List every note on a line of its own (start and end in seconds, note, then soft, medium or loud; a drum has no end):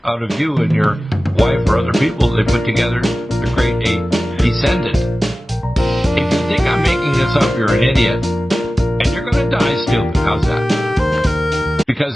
0.30 snare soft
0.57 high tom medium
0.70 high tom medium
0.84 mid tom medium
1.12 floor tom medium
1.26 floor tom medium
1.38 1.63 A#1 medium
1.38 1.57 A#3 medium
1.38 1.57 D4 medium
1.38 1.57 F4 medium
1.38 1.58 A#4 loud
1.38 kick loud
1.38 closed hi-hat medium
1.65 1.90 F2 medium
1.65 1.84 A#3 medium
1.65 1.84 D4 medium
1.65 1.84 F4 medium
1.65 1.85 C5 medium
1.65 kick medium
1.65 closed hi-hat medium
1.92 2.11 A#3 medium
1.92 2.12 D4 medium
1.92 2.12 F4 medium
1.92 2.12 A#4 medium
1.92 snare loud
1.92 closed hi-hat medium
2.08 muted fingered electric bass stroke soft
2.19 2.45 A#1 medium
2.19 2.39 A#3 medium
2.19 2.39 D4 medium
2.19 2.39 F4 medium
2.19 2.39 A#4 medium
2.19 kick medium
2.19 closed hi-hat medium
2.46 2.66 A#3 loud
2.46 2.66 D4 medium
2.46 2.66 F4 medium
2.46 2.66 A#4 loud
2.46 kick medium
2.46 closed hi-hat medium
2.62 muted fingered electric bass stroke soft
2.73 3.11 A#1 medium
2.73 2.93 A#3 medium
2.73 2.93 D4 medium
2.73 2.94 F4 medium
2.73 2.94 A#4 medium
2.73 closed hi-hat medium
3.01 3.21 A#3 medium
3.01 3.21 D4 medium
3.01 3.21 F4 medium
3.01 3.21 A#4 medium
3.01 snare medium
3.01 closed hi-hat medium
3.29 3.42 A#1 medium
3.29 3.48 A#3 medium
3.29 3.48 D4 medium
3.29 3.49 F4 medium
3.29 3.49 A#4 medium
3.29 closed hi-hat medium
3.44 3.56 B1 medium
3.44 snare soft
3.56 3.82 A#1 medium
3.56 3.75 A#3 medium
3.56 3.76 D4 medium
3.56 3.76 F4 medium
3.56 3.76 A#4 loud
3.56 kick loud
3.56 closed hi-hat medium
3.84 4.41 F2 medium
3.84 4.03 A#3 medium
3.84 4.03 D4 medium
3.84 4.03 F4 medium
3.84 4.04 A4 medium
3.84 closed hi-hat medium
4.10 4.30 A#3 medium
4.10 4.30 D4 medium
4.10 4.31 F4 medium
4.10 4.31 A#4 medium
4.10 snare loud
4.10 closed hi-hat medium
4.37 4.63 A#1 medium
4.37 4.57 A#3 medium
4.37 4.58 D4 medium
4.37 4.58 F4 medium
4.37 4.58 A4 medium
4.37 kick medium
4.37 closed hi-hat medium
4.65 4.84 A#3 loud
4.65 4.85 D4 loud
4.65 4.85 F4 medium
4.65 4.85 A#4 loud
4.65 kick medium
4.65 closed hi-hat medium
4.81 muted fingered electric bass stroke soft
4.93 5.30 A#1 medium
4.93 5.12 A#3 medium
4.93 5.12 D4 medium
4.93 5.13 F4 medium
4.93 5.13 C5 medium
4.93 kick medium
4.93 closed hi-hat medium
5.22 5.48 A4 medium
5.22 5.48 F5 medium
5.22 snare medium
5.22 closed hi-hat medium
5.49 5.61 A#1 medium
5.49 5.62 A#4 medium
5.49 5.62 G5 medium
5.49 closed hi-hat medium
5.63 5.75 B1 medium
5.63 5.89 D5 soft
5.63 5.89 A#5 medium
5.76 6.00 A#1 medium
5.76 5.95 A#3 medium
5.76 6.07 C4 medium
5.76 5.95 D4 medium
5.76 5.96 F4 medium
5.76 5.96 A#4 medium
5.76 kick medium
5.76 crash medium
6.03 6.52 F2 medium
6.03 6.22 A#3 medium
6.03 6.22 D4 medium
6.03 6.61 D4 medium
6.03 6.23 F4 medium
6.03 6.23 A#4 medium
6.03 kick medium
6.03 closed hi-hat medium
6.30 6.49 A#3 medium
6.30 6.49 D4 medium
6.30 6.50 F4 medium
6.30 6.50 A#4 medium
6.30 snare loud
6.30 closed hi-hat medium
6.57 6.82 A#1 medium
6.57 6.77 A#3 medium
6.57 6.77 D4 medium
6.57 6.77 F4 medium
6.57 6.89 G4 medium
6.57 6.77 A#4 medium
6.57 kick medium
6.57 closed hi-hat medium
6.85 7.04 A#3 medium
6.85 7.05 D4 medium
6.85 7.05 F4 medium
6.85 7.69 F4 medium
6.85 7.05 C5 medium
6.85 kick medium
6.85 closed hi-hat medium
6.99 muted fingered electric bass stroke soft
7.13 7.49 A#1 medium
7.13 7.32 A#3 medium
7.13 7.32 D4 medium
7.13 7.32 F4 medium
7.13 7.33 A#4 medium
7.13 closed hi-hat medium
7.40 7.59 A#3 medium
7.40 7.60 D4 medium
7.40 7.60 F4 medium
7.40 7.60 C5 medium
7.40 snare medium
7.40 closed hi-hat medium
7.67 7.80 A#1 medium
7.67 7.86 A#3 loud
7.67 7.87 D4 medium
7.67 7.87 F4 medium
7.67 7.87 C5 loud
7.67 closed hi-hat medium
7.82 7.94 B1 medium
7.94 8.19 A#1 medium
7.94 8.14 A#3 loud
7.94 8.14 D4 medium
7.94 8.14 F4 medium
7.94 8.15 A#4 loud
7.94 kick loud
7.94 closed hi-hat medium
8.22 8.47 F2 medium
8.22 8.41 A#3 medium
8.22 8.41 D4 medium
8.22 8.42 F4 medium
8.22 8.42 A#4 medium
8.22 closed hi-hat medium
8.50 8.69 A#3 medium
8.50 8.69 D4 medium
8.50 8.69 F4 medium
8.50 8.70 A#4 medium
8.50 snare loud
8.50 closed hi-hat medium
8.64 muted fingered electric bass stroke soft
8.77 9.02 A#1 medium
8.77 8.96 A#3 medium
8.77 8.97 D4 medium
8.77 8.97 F4 medium
8.77 8.97 A#4 medium
8.77 kick medium
8.77 closed hi-hat medium
9.04 9.24 A#3 medium
9.04 9.24 D4 medium
9.04 9.24 F4 medium
9.04 9.25 A#4 medium
9.04 kick medium
9.04 closed hi-hat medium
9.19 muted fingered electric bass stroke soft
9.32 9.68 A#1 medium
9.32 9.51 A#3 medium
9.32 9.51 D4 medium
9.32 9.52 F4 medium
9.32 9.52 A#4 medium
9.32 kick medium
9.32 closed hi-hat medium
9.59 9.78 A#3 loud
9.59 9.78 D4 loud
9.59 9.79 F4 loud
9.59 9.79 A#4 loud
9.59 snare medium
9.59 closed hi-hat medium
9.86 10.00 A#1 medium
9.86 10.05 A#3 loud
9.86 10.06 D4 loud
9.86 10.06 F4 medium
9.86 10.06 G4 loud
9.86 closed hi-hat medium
10.01 10.13 E2 medium
10.15 10.39 D#2 medium
10.15 10.33 A#3 medium
10.15 10.33 D#4 medium
10.15 10.46 F4 medium
10.15 10.34 G4 medium
10.15 10.34 A#4 medium
10.15 kick loud
10.15 closed hi-hat medium
10.42 10.90 A#2 medium
10.42 10.61 A#3 medium
10.42 10.61 D#4 medium
10.42 10.61 G4 medium
10.42 11.01 G4 medium
10.42 10.62 A#4 medium
10.42 kick medium
10.42 closed hi-hat medium
10.69 10.88 A#3 medium
10.69 10.89 D#4 medium
10.69 10.89 G4 medium
10.69 10.89 A4 medium
10.69 snare loud
10.69 closed hi-hat medium
10.96 11.21 D#2 medium
10.96 11.15 A#3 medium
10.96 11.16 D#4 medium
10.96 11.16 G4 medium
10.96 11.16 A#4 medium
10.96 11.28 C5 medium
10.96 kick medium
10.96 closed hi-hat medium
11.11 snare soft
11.24 11.60 D#2 medium
11.24 11.43 A#3 medium
11.24 11.43 D#4 medium
11.24 11.43 G4 medium
11.24 11.83 A#4 medium
11.24 11.44 C5 medium
11.24 kick medium
11.24 closed hi-hat medium
11.51 11.70 A#3 medium
11.51 11.70 D#4 medium
11.51 11.71 G4 medium
11.51 11.71 A#4 medium
11.51 closed hi-hat medium
11.66 11.83 D#2 medium
11.78 11.83 A#3 medium
11.78 11.83 D#4 medium
11.78 11.83 G4 medium
11.78 11.83 A#4 loud
11.78 snare medium
11.78 closed hi-hat medium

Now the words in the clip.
out of you and your wife or other people they put together to create a descendant. If you think I'm making this up, you're an idiot, and you're going to die stupid. How's that? Because